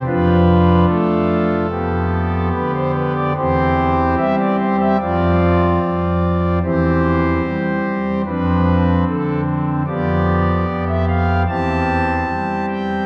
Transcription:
<<
  \new Staff \with { instrumentName = "Pipe organ" } { \time 4/4 \key c \major \tempo 4 = 74 << { b'4 a'2 b'16 c''16 b'16 d''16 | c''4 e''16 d''16 c''16 e''16 d''2 | c''2 b'4 a'8 r8 | d''4~ d''16 e''16 f''8 a''4. g''8 | } \\ { <d' f'>2 <b g'>2 | <c' g'>2 <c' f'>2 | <c' g'>2 <c' d'>2 | <b g'>2 <c' g'>2 | } >> }
  \new Staff \with { instrumentName = "Pipe organ" } { \clef bass \time 4/4 \key c \major <f, f>4 a4 <f, f>4 d4 | <e, e>4 g4 <f, f>4 f,4 | <e, e>4 g4 <f, f>4 d4 | <f, f>4 f,4 <e, e>4 g4 | }
>>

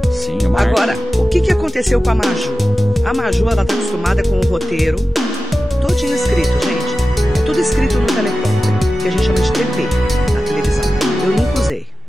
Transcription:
<<
  \new Staff \with { instrumentName = "String machine" } { \time 4/4 \key b \dorian \tempo 4 = 82 r1 | r1 | b''4 b''8. gis''16 a''8. gis''16 fis''8. r16 | fis''8 a''8 b''8 b''8 gis''4 fis''8 d'''16 cis'''16 | }
  \new Staff \with { instrumentName = "Soft synth lead" } { \time 4/4 \key b \dorian b'4. a'8 gis'8 fis'8 b'4 | ais'4 gis'8 ais'4. r8 d''16 cis''16 | b'4 b'8. gis'16 a'8. gis'16 fis'8. r16 | fis'8 a'8 b'8 b'8 gis'4 fis'8 d''16 cis''16 | }
  \new Staff \with { instrumentName = "Analog synth pad" } { \clef bass \time 4/4 \key b \dorian r1 | r1 | <d fis b fis'>1~ | <d fis b fis'>1 | }
  \new Staff \with { instrumentName = "Analog synth bass" } { \clef bass \time 4/4 \key b \dorian r8 b,,16 b,,16 r8 b,,16 b,,16 r8 fis,,16 b,,16 r8 gis,16 gis,16 | r8 b,,16 b,,16 r8 b,,16 fis,,16 r8 b,,16 fis,,16 r8 b,,16 b,,16 | r8 b,,16 b,,16 r8 b,,16 b,,16 r8 fis,,16 a,,16 r8 gis,16 gis,16 | r8 b,,16 b,,16 r8 b,,16 fis,,16 r8 fis,,16 fis,,16 r8 b,,16 b,,16 | }
  \new DrumStaff \with { instrumentName = "Drums" } \drummode { \time 4/4 <hh bd>16 hh16 hh16 hh16 <hh sn>16 hh16 hh16 hh16 <hh bd>16 hh16 hh16 hh16 <hh sn>16 hh16 hh16 hh16 | <hh bd>16 hh16 hh16 hh16 <hh sn>16 hh16 hh16 hh16 <hh bd>16 <hh sn>16 <hh bd>16 hh16 <hh sn>16 hh16 <hh bd>16 hh16 | <cymc hh bd tamb>16 <hh tamb>16 hh16 <hh tamb>16 <hh sn tamb>16 <hh tamb>16 hh16 <hh tamb>16 <hh bd tamb>16 tamb16 hh16 <hh tamb>16 <hh sn tamb>16 tamb16 hho16 <hh tamb>16 | <hh bd tamb>16 <hh tamb>16 hh16 <hh tamb>16 <hh sn tamb>16 <hh tamb>16 hh16 <hh tamb>16 <hh bd tamb>16 tamb16 <hh bd>16 <hh tamb>16 <hh sn tamb>16 tamb16 <hho bd>16 <hh tamb>16 | }
>>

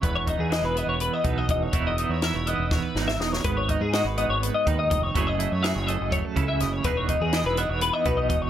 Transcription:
<<
  \new Staff \with { instrumentName = "Clean electric guitar" } { \time 7/8 \key cis \minor \tempo 4 = 123 b'16 cis''16 dis''16 gis'16 dis''16 b'16 dis''16 cis''16 b'16 dis''16 b'16 dis''16 dis''16 cis''16~ | cis''16 dis''8 cis''16 e''16 cis''16 dis''8 cis''16 b'8 e''16 dis''16 cis''16 | b'16 cis''16 dis''16 gis'16 dis''16 b'16 dis''16 cis''16 b'16 dis''16 b'16 dis''16 dis''16 cis''16~ | cis''16 dis''8 cis''16 e''16 cis''16 dis''8 cis''16 a'8 e''16 dis''16 cis''16 |
b'16 cis''16 dis''16 gis'16 dis''16 b'16 dis''16 cis''16 b'16 dis''16 b'16 dis''16 dis''16 cis''16 | }
  \new Staff \with { instrumentName = "Clean electric guitar" } { \time 7/8 \key cis \minor << { b8 dis'8 gis'8 b4 dis'4 | <e b dis' e'>8 dis'8 e'8 b4 dis'4 | b8 dis'8 fis'8 b4 dis'4 | <fis a e' gis'>8 e'8 gis'8 a4 e'4 |
<e b dis' gis'>8 dis'8 gis'8 b4 dis'4 | } \\ { e,4 e4. b,4 | e,4 e4. e,4 | gis,4 gis4. dis4 | fis,4 fis4. cis4 |
e,4 e4. b,4 | } >> }
  \new Staff \with { instrumentName = "Fingered electric bass" } { \clef bass \time 7/8 \key cis \minor e,,8. e,8 e,,8 e,,8 r16 b,,8 e,,8 | e,,8. e,8 e,,8 e,,8 r16 gis,,8 e,,8 | gis,,8. gis,8 gis,,8 gis,,8 r16 dis,8 f,,8 | fis,,8. fis,8 fis,,8 fis,,8 r16 cis,8 fis,,8 |
e,,8. e,8 e,,8 e,,8 r16 b,,8 e,,8 | }
  \new DrumStaff \with { instrumentName = "Drums" } \drummode { \time 7/8 <hh bd>8 <hh bd>8 <hh sn>8 hh8 hh8 <hh bd>8 <hh bd>8 | <hh bd>8 hh8 <hh sn>8 hh8 <bd sn>8 sn16 sn16 sn16 sn16 | <hh bd>8 <hh bd>8 <hh sn>8 hh8 hh8 <hh bd>8 <hh bd>8 | <hh bd>8 hh8 <hh sn>8 hh8 <hh bd>8 <hh bd>8 <hh sn>8 |
<hh bd>8 <hh bd>8 <hh sn>8 hh8 hh8 <hh bd>8 <hh bd>8 | }
>>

